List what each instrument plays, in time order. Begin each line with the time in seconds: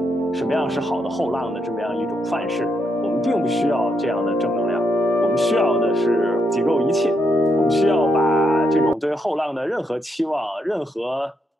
Already playing: tuba F2, trombone A3, euphonium C4, french horn section A4, flugelhorn A4
0.40 trombone G3
0.88 trombone A3
1.37 trombone A#3, flugelhorn A4
1.86 tuba A#1, trombone A#3, euphonium D4, french horn section F4, flugelhorn A#4
2.33 flugelhorn C5
2.79 flugelhorn D5
3.26 flugelhorn F5
3.71 flugelhorn A#4
4.13 flugelhorn C5
4.56 euphonium F4, french horn section G4, flugelhorn D5
5.88 flugelhorn A#4
6.73 flugelhorn D5
7.16 tuba D#2, trombone A#3, euphonium D#4, flugelhorn D#5
7.59 flugelhorn F5
8.02 flugelhorn G5
8.46 flugelhorn A#5
8.89 flugelhorn D5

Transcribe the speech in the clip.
什么样是好的后浪的这么样一种范式，我们并不需要这样的正能量，我们需要的是解构一切，我们需要把这种对后浪的任何期望、任何